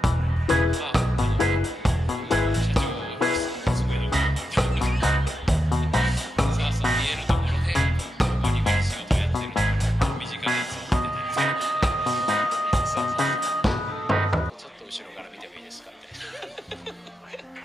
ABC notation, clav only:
X:1
M:4/4
L:1/16
Q:1/4=66
K:E
V:1 name="Clav" clef=bass
E, z C, z2 B,, G,, z2 B,, G,, z C, z B,, z | B,, z C, z2 B,, G,, z2 B,, G,, z C, z B,, z | E, z C, z2 B,, G,, z2 B,, G,, z C, z B,, z | B,, z C, z2 B,, G,, z2 B,, C, z B,, z D, z |]